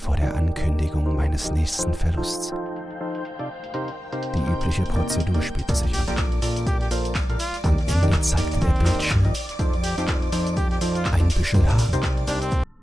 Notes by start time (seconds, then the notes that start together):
Already playing: A#3 D#4 F4 D5 G5 A5 G6
0.22 D#3 D#4 G4 A#4 D5, closed hi-hat
0.32 closed hi-hat
0.47 closed hi-hat
0.57 D#3 D#4 G4 A#4 D5
0.71 closed hi-hat
0.81 closed hi-hat
0.95 closed hi-hat
1.06 D#3 D#4 G4 A#4 C5
1.20 closed hi-hat
1.30 closed hi-hat
1.44 F3 D#4 G4 A#4 D#5, closed hi-hat
1.69 A4, closed hi-hat
1.79 F3 D#4 F4 A4 C5, closed hi-hat
1.93 closed hi-hat
2.17 F3 D#4 F4 A4 C5, closed hi-hat
2.27 C5, closed hi-hat
2.35 F5
2.42 closed hi-hat
2.52 F3 D#4 F4 A4 C5
2.66 closed hi-hat
2.76 closed hi-hat
2.91 closed hi-hat
3.01 F3 D#4 F4 A4 C5
3.15 closed hi-hat
3.25 closed hi-hat
3.39 C3 D#4 F4 A4 D5, closed hi-hat
3.61 A#4, closed hi-hat
3.74 C3 D#4 G4 A#4 C5, closed hi-hat
3.88 closed hi-hat
4.12 C3 D#4 G4 A#4 C5, closed hi-hat
4.23 closed hi-hat
4.37 closed hi-hat
4.47 C3 D#4 G4 A#4 C5 G5
4.61 closed hi-hat
4.71 closed hi-hat, swell
4.86 closed hi-hat
4.96 C3 D#4 G4 A#4 D5
5.10 C3 D#4 G4 A#4 D#5, closed hi-hat
5.20 closed hi-hat
5.34 C3 D#4 G4 A#4 D5, closed hi-hat
5.59 closed hi-hat
5.68 A#1 A#3 F4 A4 A#4 D5 D6, kick, closed hi-hat, tambourine, impact, shaker
5.83 closed hi-hat, tambourine
5.93 G4, open hi-hat, tambourine, shaker
6.07 A#1 A#3 F4 G4 A4 A#4 D5, snare, closed hi-hat, tambourine, shaker
6.17 kick, snare, clap, closed hi-hat, tambourine, shaker
6.32 closed hi-hat, tambourine
6.42 A#1 A#3 F4 A4 A#4 D5, open hi-hat, tambourine, shaker
6.56 closed hi-hat, tambourine, shaker
6.67 G4, kick, closed hi-hat, tambourine, shaker
6.81 G4, snare, closed hi-hat, tambourine
6.91 A#1 A#3 F4 A4 A#4 C5, open hi-hat, tambourine, shaker
7.05 closed hi-hat, tambourine, shaker
7.15 kick, snare, clap, closed hi-hat, tambourine, shaker
7.29 A#1 F4 A4 A#4 F5, closed hi-hat, tambourine
7.39 F4, open hi-hat, tambourine, shaker
7.54 snare, closed hi-hat, tambourine, shaker
7.64 D#2 D#3 D#4 G4 A#4 D5, kick, closed hi-hat, tambourine, shaker
7.78 snare, closed hi-hat, tambourine
7.88 D4, snare, open hi-hat, tambourine, shaker
8.02 D#2 D#3 D#4 G4 A#4 D5, closed hi-hat, tambourine, shaker
8.12 kick, snare, clap, closed hi-hat, tambourine, shaker
8.27 closed hi-hat, tambourine
8.37 D#2 D#3 D#4 G4 A#4 D5, open hi-hat, tambourine, shaker
8.51 snare, closed hi-hat, tambourine, shaker
8.61 C4, kick, closed hi-hat, tambourine, shaker
8.76 closed hi-hat, tambourine
8.85 D#2 D#3 D#4 G4 A#4 C5, clap, open hi-hat, tambourine, shaker
9.00 closed hi-hat, tambourine, shaker
9.10 kick, snare, clap, closed hi-hat, tambourine, shaker
9.24 D#2 F3 D#4 G4 A#4 D#5, closed hi-hat, tambourine
9.34 open hi-hat, tambourine, shaker
9.49 snare, closed hi-hat, tambourine, shaker
9.59 F2 F3 D#4 F4 A4 C5, kick, closed hi-hat, tambourine, shaker
9.73 closed hi-hat, tambourine
9.83 G4, open hi-hat, tambourine, shaker
9.97 F2 F3 D#4 F4 G4 A4 C5, snare, closed hi-hat, tambourine, shaker
10.08 kick, snare, clap, closed hi-hat, tambourine, shaker
10.22 closed hi-hat, tambourine
10.32 F2 F3 D#4 F4 A4 C5, open hi-hat, tambourine, shaker
10.46 closed hi-hat, tambourine, shaker
10.56 G4, kick, closed hi-hat, tambourine, shaker
10.71 G4, snare, closed hi-hat, tambourine
10.81 F2 F3 D#4 F4 A4 C5, open hi-hat, tambourine, shaker
10.95 F4, closed hi-hat, tambourine, shaker
11.05 kick, snare, clap, closed hi-hat, tambourine, shaker
11.20 F2 C3 D#4 F4 A4 D5, closed hi-hat, tambourine
11.30 snare, open hi-hat, tambourine, shaker
11.44 closed hi-hat, tambourine, shaker
11.54 C2 C3 D#4 G4 A#4 C5, kick, closed hi-hat, tambourine, shaker
11.68 snare, closed hi-hat, tambourine, shaker
11.78 open hi-hat, tambourine, shaker
11.92 C2 C3 D#4 G4 A#4 C5, closed hi-hat, tambourine, shaker
12.03 kick, snare, clap, closed hi-hat, tambourine, shaker
12.17 closed hi-hat, tambourine
12.27 C2 C3 D4 D#4 G4 A#4 C5, open hi-hat, tambourine, shaker
12.41 C4, closed hi-hat, tambourine, shaker
12.51 kick, closed hi-hat, tambourine, shaker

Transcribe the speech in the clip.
vor der Ankündigung meines nächsten Verlusts. Die übliche Prozedur spielte sich ab. Am Ende zeigte der Bildschirm ein Büschel Haare.